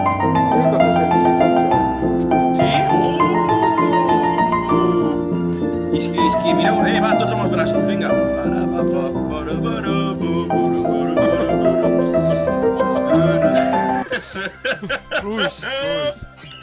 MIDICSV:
0, 0, Header, 1, 2, 480
1, 0, Start_track
1, 0, Key_signature, -1, "major"
1, 0, Tempo, 298954
1, 1323, Time_signature, 3, 2, 24, 8
1, 8987, Tempo, 305810
1, 11867, Tempo, 344828
1, 15707, Tempo, 330033
1, 18107, Tempo, 319149
1, 21390, End_track
2, 0, Start_track
2, 0, Title_t, "Upright piano"
2, 0, Program_c, 0, 0
2, 0, Note_on_c, 0, 43, 49
2, 94, Note_on_c, 0, 84, 78
2, 113, Control_c, 0, 64, 127
2, 321, Note_on_c, 0, 82, 68
2, 334, Note_off_c, 0, 43, 0
2, 339, Note_off_c, 0, 84, 0
2, 362, Note_on_c, 0, 52, 32
2, 364, Note_on_c, 0, 58, 36
2, 365, Note_on_c, 0, 60, 38
2, 564, Note_on_c, 0, 81, 83
2, 577, Note_off_c, 0, 82, 0
2, 796, Note_off_c, 0, 52, 0
2, 797, Note_off_c, 0, 58, 0
2, 797, Note_off_c, 0, 60, 0
2, 823, Note_off_c, 0, 81, 0
2, 827, Note_on_c, 0, 79, 73
2, 850, Control_c, 0, 64, 0
2, 850, Note_on_c, 0, 52, 35
2, 860, Note_on_c, 0, 58, 36
2, 869, Note_on_c, 0, 60, 38
2, 1036, Note_on_c, 0, 76, 64
2, 1078, Note_off_c, 0, 79, 0
2, 1283, Note_off_c, 0, 52, 0
2, 1283, Note_on_c, 0, 77, 86
2, 1288, Note_off_c, 0, 58, 0
2, 1293, Note_off_c, 0, 60, 0
2, 1301, Note_off_c, 0, 76, 0
2, 1317, Note_on_c, 0, 41, 52
2, 1538, Note_on_c, 0, 79, 71
2, 1542, Note_off_c, 0, 77, 0
2, 1631, Control_c, 0, 64, 127
2, 1782, Note_on_c, 0, 81, 82
2, 1786, Note_off_c, 0, 41, 0
2, 1792, Note_off_c, 0, 79, 0
2, 1807, Note_on_c, 0, 53, 36
2, 1810, Note_on_c, 0, 57, 38
2, 1817, Note_on_c, 0, 60, 39
2, 2010, Note_on_c, 0, 79, 77
2, 2037, Note_off_c, 0, 81, 0
2, 2249, Note_off_c, 0, 53, 0
2, 2250, Note_off_c, 0, 57, 0
2, 2254, Note_off_c, 0, 60, 0
2, 2254, Note_on_c, 0, 77, 76
2, 2277, Note_off_c, 0, 79, 0
2, 2286, Note_on_c, 0, 53, 35
2, 2291, Note_on_c, 0, 57, 36
2, 2297, Note_on_c, 0, 60, 44
2, 2315, Control_c, 0, 64, 0
2, 2512, Note_on_c, 0, 79, 65
2, 2521, Note_off_c, 0, 77, 0
2, 2722, Note_off_c, 0, 53, 0
2, 2725, Note_off_c, 0, 57, 0
2, 2728, Note_off_c, 0, 60, 0
2, 2751, Note_on_c, 0, 81, 84
2, 2761, Note_off_c, 0, 79, 0
2, 2776, Note_on_c, 0, 36, 51
2, 3093, Control_c, 0, 64, 127
2, 3229, Note_off_c, 0, 36, 0
2, 3244, Note_on_c, 0, 53, 40
2, 3257, Note_on_c, 0, 57, 35
2, 3262, Note_on_c, 0, 60, 40
2, 3687, Note_off_c, 0, 53, 0
2, 3694, Note_off_c, 0, 57, 0
2, 3697, Note_off_c, 0, 60, 0
2, 3714, Note_on_c, 0, 79, 80
2, 3723, Note_off_c, 0, 81, 0
2, 3734, Note_on_c, 0, 53, 38
2, 3738, Note_on_c, 0, 57, 34
2, 3747, Control_c, 0, 64, 0
2, 3752, Note_on_c, 0, 60, 40
2, 4152, Note_off_c, 0, 53, 0
2, 4154, Note_off_c, 0, 57, 0
2, 4160, Note_on_c, 0, 77, 74
2, 4162, Note_off_c, 0, 60, 0
2, 4188, Note_off_c, 0, 79, 0
2, 4197, Note_on_c, 0, 38, 53
2, 4399, Note_on_c, 0, 79, 77
2, 4409, Note_off_c, 0, 77, 0
2, 4485, Control_c, 0, 64, 127
2, 4645, Note_on_c, 0, 81, 79
2, 4651, Note_off_c, 0, 38, 0
2, 4651, Note_off_c, 0, 79, 0
2, 4673, Note_on_c, 0, 53, 39
2, 4680, Note_on_c, 0, 57, 40
2, 4687, Note_on_c, 0, 62, 39
2, 5110, Note_off_c, 0, 53, 0
2, 5114, Note_off_c, 0, 57, 0
2, 5118, Note_off_c, 0, 62, 0
2, 5134, Note_on_c, 0, 84, 91
2, 5144, Note_off_c, 0, 81, 0
2, 5175, Note_on_c, 0, 53, 35
2, 5176, Control_c, 0, 64, 0
2, 5176, Note_on_c, 0, 62, 39
2, 5180, Note_on_c, 0, 57, 39
2, 5370, Note_on_c, 0, 82, 64
2, 5387, Note_off_c, 0, 84, 0
2, 5592, Note_off_c, 0, 53, 0
2, 5592, Note_off_c, 0, 62, 0
2, 5594, Note_off_c, 0, 57, 0
2, 5598, Note_on_c, 0, 81, 82
2, 5614, Note_off_c, 0, 82, 0
2, 5629, Note_on_c, 0, 45, 58
2, 5820, Note_on_c, 0, 82, 79
2, 5844, Note_off_c, 0, 81, 0
2, 5864, Control_c, 0, 64, 127
2, 6064, Note_on_c, 0, 84, 82
2, 6081, Note_off_c, 0, 82, 0
2, 6087, Note_off_c, 0, 45, 0
2, 6087, Note_on_c, 0, 53, 38
2, 6099, Note_on_c, 0, 57, 39
2, 6110, Note_on_c, 0, 62, 43
2, 6307, Note_on_c, 0, 82, 83
2, 6330, Note_off_c, 0, 84, 0
2, 6539, Note_off_c, 0, 53, 0
2, 6546, Note_off_c, 0, 57, 0
2, 6552, Note_off_c, 0, 62, 0
2, 6563, Note_on_c, 0, 81, 84
2, 6576, Note_off_c, 0, 82, 0
2, 6596, Note_on_c, 0, 53, 39
2, 6604, Note_on_c, 0, 57, 35
2, 6609, Note_on_c, 0, 62, 41
2, 6617, Control_c, 0, 64, 0
2, 6797, Note_on_c, 0, 82, 70
2, 6823, Note_off_c, 0, 81, 0
2, 7009, Note_off_c, 0, 82, 0
2, 7027, Note_off_c, 0, 53, 0
2, 7032, Note_off_c, 0, 57, 0
2, 7033, Note_on_c, 0, 82, 83
2, 7035, Note_off_c, 0, 62, 0
2, 7059, Note_on_c, 0, 34, 48
2, 7261, Note_on_c, 0, 84, 79
2, 7289, Note_off_c, 0, 82, 0
2, 7379, Control_c, 0, 64, 127
2, 7525, Note_off_c, 0, 84, 0
2, 7527, Note_off_c, 0, 34, 0
2, 7528, Note_on_c, 0, 86, 75
2, 7552, Note_on_c, 0, 58, 37
2, 7560, Note_on_c, 0, 53, 37
2, 7566, Note_on_c, 0, 62, 40
2, 7990, Note_off_c, 0, 58, 0
2, 7994, Note_off_c, 0, 53, 0
2, 7997, Note_off_c, 0, 62, 0
2, 8050, Note_on_c, 0, 53, 40
2, 8051, Control_c, 0, 64, 0
2, 8053, Note_on_c, 0, 58, 33
2, 8053, Note_on_c, 0, 62, 41
2, 8471, Note_off_c, 0, 53, 0
2, 8472, Note_off_c, 0, 62, 0
2, 8473, Note_off_c, 0, 58, 0
2, 8532, Note_on_c, 0, 41, 49
2, 8777, Control_c, 0, 64, 127
2, 8981, Note_off_c, 0, 41, 0
2, 9013, Note_on_c, 0, 62, 38
2, 9014, Note_on_c, 0, 53, 34
2, 9018, Note_on_c, 0, 58, 34
2, 9214, Note_off_c, 0, 86, 0
2, 9435, Note_off_c, 0, 53, 0
2, 9435, Note_off_c, 0, 62, 0
2, 9437, Note_off_c, 0, 58, 0
2, 9487, Control_c, 0, 64, 0
2, 9498, Note_on_c, 0, 53, 34
2, 9505, Note_on_c, 0, 58, 32
2, 9508, Note_on_c, 0, 62, 38
2, 9898, Note_on_c, 0, 83, 94
2, 9905, Note_off_c, 0, 53, 0
2, 9909, Note_off_c, 0, 58, 0
2, 9910, Note_off_c, 0, 62, 0
2, 9930, Note_on_c, 0, 35, 50
2, 10140, Note_on_c, 0, 76, 62
2, 10147, Note_off_c, 0, 83, 0
2, 10235, Control_c, 0, 64, 127
2, 10376, Note_on_c, 0, 77, 59
2, 10390, Note_off_c, 0, 35, 0
2, 10394, Note_off_c, 0, 76, 0
2, 10404, Note_on_c, 0, 53, 35
2, 10415, Note_on_c, 0, 56, 34
2, 10424, Note_on_c, 0, 62, 36
2, 10632, Note_on_c, 0, 79, 75
2, 10635, Note_off_c, 0, 77, 0
2, 10846, Note_off_c, 0, 53, 0
2, 10852, Note_off_c, 0, 56, 0
2, 10857, Note_off_c, 0, 62, 0
2, 10861, Note_on_c, 0, 80, 69
2, 10886, Note_on_c, 0, 53, 30
2, 10887, Note_off_c, 0, 79, 0
2, 10887, Note_on_c, 0, 56, 32
2, 10899, Note_on_c, 0, 62, 35
2, 10908, Control_c, 0, 64, 0
2, 11123, Note_on_c, 0, 79, 60
2, 11126, Note_off_c, 0, 80, 0
2, 11329, Note_off_c, 0, 53, 0
2, 11329, Note_off_c, 0, 56, 0
2, 11336, Note_off_c, 0, 62, 0
2, 11373, Note_off_c, 0, 79, 0
2, 11373, Note_on_c, 0, 77, 72
2, 11397, Note_on_c, 0, 47, 47
2, 11637, Control_c, 0, 64, 127
2, 11854, Note_on_c, 0, 53, 33
2, 11857, Note_off_c, 0, 47, 0
2, 11870, Note_on_c, 0, 56, 30
2, 11872, Note_on_c, 0, 62, 31
2, 12065, Note_on_c, 0, 76, 65
2, 12086, Note_off_c, 0, 77, 0
2, 12275, Note_off_c, 0, 53, 0
2, 12283, Note_off_c, 0, 56, 0
2, 12284, Note_off_c, 0, 62, 0
2, 12296, Note_on_c, 0, 74, 61
2, 12314, Note_off_c, 0, 76, 0
2, 12329, Note_on_c, 0, 53, 31
2, 12329, Note_on_c, 0, 62, 31
2, 12331, Note_on_c, 0, 56, 33
2, 12341, Control_c, 0, 64, 0
2, 12761, Note_off_c, 0, 53, 0
2, 12761, Note_off_c, 0, 62, 0
2, 12762, Note_off_c, 0, 56, 0
2, 12763, Note_off_c, 0, 74, 0
2, 12784, Note_on_c, 0, 74, 77
2, 12811, Note_on_c, 0, 36, 44
2, 13049, Control_c, 0, 64, 127
2, 13276, Note_off_c, 0, 36, 0
2, 13277, Note_on_c, 0, 53, 30
2, 13284, Note_on_c, 0, 55, 29
2, 13287, Note_on_c, 0, 60, 33
2, 13721, Note_off_c, 0, 53, 0
2, 13726, Note_off_c, 0, 55, 0
2, 13727, Note_off_c, 0, 60, 0
2, 13748, Note_on_c, 0, 72, 48
2, 13765, Note_off_c, 0, 74, 0
2, 13768, Note_on_c, 0, 53, 28
2, 13775, Note_on_c, 0, 55, 30
2, 13783, Note_on_c, 0, 60, 30
2, 13797, Control_c, 0, 64, 0
2, 14210, Note_off_c, 0, 53, 0
2, 14215, Note_off_c, 0, 55, 0
2, 14219, Note_off_c, 0, 60, 0
2, 14250, Note_on_c, 0, 36, 44
2, 14575, Control_c, 0, 64, 127
2, 14715, Note_off_c, 0, 36, 0
2, 14742, Note_on_c, 0, 52, 29
2, 14746, Note_on_c, 0, 55, 30
2, 14755, Note_on_c, 0, 60, 29
2, 15184, Note_off_c, 0, 52, 0
2, 15186, Note_off_c, 0, 55, 0
2, 15191, Note_off_c, 0, 60, 0
2, 15215, Note_off_c, 0, 72, 0
2, 15242, Note_on_c, 0, 52, 31
2, 15248, Note_on_c, 0, 55, 28
2, 15251, Control_c, 0, 64, 0
2, 15253, Note_on_c, 0, 60, 33
2, 15664, Note_off_c, 0, 52, 0
2, 15667, Note_off_c, 0, 55, 0
2, 15670, Note_off_c, 0, 60, 0
2, 15724, Note_on_c, 0, 41, 45
2, 16011, Control_c, 0, 64, 127
2, 16161, Note_on_c, 0, 79, 71
2, 16179, Note_off_c, 0, 41, 0
2, 16193, Note_on_c, 0, 53, 32
2, 16195, Note_on_c, 0, 57, 34
2, 16198, Note_on_c, 0, 60, 35
2, 16628, Note_off_c, 0, 53, 0
2, 16629, Note_off_c, 0, 57, 0
2, 16630, Note_off_c, 0, 60, 0
2, 16659, Note_off_c, 0, 79, 0
2, 16660, Note_on_c, 0, 77, 53
2, 16678, Note_on_c, 0, 53, 31
2, 16684, Note_on_c, 0, 57, 34
2, 16685, Control_c, 0, 64, 0
2, 16687, Note_on_c, 0, 60, 35
2, 17103, Note_off_c, 0, 53, 0
2, 17107, Note_off_c, 0, 57, 0
2, 17108, Note_off_c, 0, 60, 0
2, 17128, Note_on_c, 0, 74, 85
2, 17142, Note_off_c, 0, 77, 0
2, 17154, Note_on_c, 0, 36, 42
2, 17351, Note_on_c, 0, 72, 52
2, 17371, Note_off_c, 0, 74, 0
2, 17392, Control_c, 0, 64, 127
2, 17594, Note_on_c, 0, 77, 65
2, 17605, Note_off_c, 0, 72, 0
2, 17609, Note_off_c, 0, 36, 0
2, 17615, Note_on_c, 0, 53, 32
2, 17629, Note_on_c, 0, 60, 33
2, 17632, Note_on_c, 0, 57, 33
2, 17637, Control_c, 0, 64, 0
2, 17824, Note_on_c, 0, 76, 70
2, 17848, Note_off_c, 0, 77, 0
2, 18054, Note_off_c, 0, 53, 0
2, 18061, Note_off_c, 0, 60, 0
2, 18063, Note_off_c, 0, 57, 0
2, 18086, Note_off_c, 0, 76, 0
2, 18086, Note_on_c, 0, 74, 64
2, 18107, Note_on_c, 0, 53, 31
2, 18120, Note_on_c, 0, 57, 32
2, 18125, Note_on_c, 0, 60, 36
2, 18324, Note_on_c, 0, 72, 53
2, 18341, Note_off_c, 0, 74, 0
2, 18539, Note_off_c, 0, 53, 0
2, 18546, Note_off_c, 0, 57, 0
2, 18549, Note_off_c, 0, 60, 0
2, 18551, Note_on_c, 0, 76, 71
2, 18572, Note_off_c, 0, 72, 0
2, 18581, Note_on_c, 0, 40, 46
2, 18796, Note_on_c, 0, 74, 63
2, 18801, Note_off_c, 0, 76, 0
2, 18828, Control_c, 0, 64, 127
2, 19042, Note_off_c, 0, 40, 0
2, 19047, Note_off_c, 0, 74, 0
2, 19053, Note_on_c, 0, 72, 66
2, 19077, Note_on_c, 0, 55, 32
2, 19078, Control_c, 0, 64, 0
2, 19081, Note_on_c, 0, 60, 36
2, 19290, Note_on_c, 0, 70, 66
2, 19303, Note_off_c, 0, 72, 0
2, 19516, Note_off_c, 0, 55, 0
2, 19518, Note_off_c, 0, 60, 0
2, 19544, Note_on_c, 0, 72, 71
2, 19548, Note_off_c, 0, 70, 0
2, 19567, Note_on_c, 0, 55, 31
2, 19573, Note_on_c, 0, 60, 39
2, 19775, Note_on_c, 0, 74, 62
2, 19794, Note_off_c, 0, 72, 0
2, 19991, Note_off_c, 0, 55, 0
2, 19994, Note_off_c, 0, 60, 0
2, 19997, Note_on_c, 0, 76, 76
2, 20020, Note_off_c, 0, 74, 0
2, 20031, Note_on_c, 0, 40, 44
2, 20239, Note_on_c, 0, 74, 66
2, 20247, Note_off_c, 0, 76, 0
2, 20268, Control_c, 0, 64, 127
2, 20480, Note_on_c, 0, 76, 73
2, 20486, Note_off_c, 0, 40, 0
2, 20488, Note_off_c, 0, 74, 0
2, 20502, Note_on_c, 0, 55, 33
2, 20513, Note_on_c, 0, 60, 38
2, 20523, Control_c, 0, 64, 0
2, 20710, Note_on_c, 0, 77, 69
2, 20731, Note_off_c, 0, 76, 0
2, 20936, Note_off_c, 0, 55, 0
2, 20944, Note_off_c, 0, 60, 0
2, 20947, Note_on_c, 0, 81, 76
2, 20959, Note_on_c, 0, 55, 37
2, 20970, Note_off_c, 0, 77, 0
2, 20976, Note_on_c, 0, 60, 35
2, 21190, Note_on_c, 0, 79, 54
2, 21208, Note_off_c, 0, 81, 0
2, 21390, Note_off_c, 0, 55, 0
2, 21390, Note_off_c, 0, 60, 0
2, 21390, Note_off_c, 0, 79, 0
2, 21390, End_track
0, 0, End_of_file